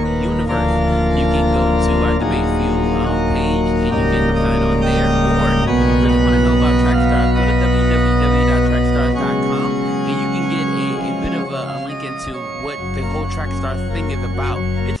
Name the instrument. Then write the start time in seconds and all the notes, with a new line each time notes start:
pipe organ
Already playing: D#1 D#2 D#3 A#3
0.05 B4
0.48 D1 D2 F3 A#3 D4 F4 A#4
2.20 D#1 D#2 F#3 A#3 D#4 G#4
3.05 A#3 D#4 F#4
3.91 C#1 C#2 G3 A#3 D#4 G4 A#4
4.35 D#5
4.82 D#5 G5 A#5
5.67 B1 B2 F#3 B3 F#4 G#5
6.08 B4 D#5 F#5
6.93 F5
7.35 F#4 B4 D#5
8.69 D#5
9.15 C#3 F#3 G#3 C#4 F#4 G#4 C#5
10.98 C#3 F3 G#3 C#4
11.44 C#5
11.66 F5
11.89 D#5
12.34 C#5
12.80 F#1 F#2
13.02 A#3
13.24 F#3
13.46 C#4
13.68 F#3
13.90 A#3
14.13 C#4
14.34 F#3
14.55 F#1 F#2 C#5
14.77 A#3